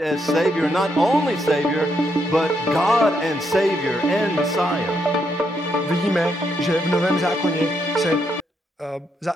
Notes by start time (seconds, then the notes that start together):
0.11 F3 D4 A4
0.28 D4 A4 D5
0.45 A4
0.62 D4
0.79 A4
0.96 D4
1.13 D4
1.48 A4
1.65 D4 A4 D5
1.82 A4
1.99 D4
2.16 D4
2.50 A4
2.67 D4 A4 D5
2.84 A4
3.01 D4 A4 D5
3.18 D4
3.52 A4
3.69 D4
3.86 A4
4.03 D4
4.20 D4
4.37 D4 A4 D5
4.54 A4
4.71 D4
4.89 A4
5.06 D5
5.14 D4 A4 D5
5.23 D4
5.40 D4 A4 D5
5.57 D4 D5
5.74 D4 A4 D5
5.91 A4
6.08 D4
6.25 A4
6.42 D4
6.59 D4
6.93 A4
7.10 D4 A4 D5
7.27 A4
7.44 D4
7.61 D4
7.95 A4
8.12 D4 A4 D5
8.29 A4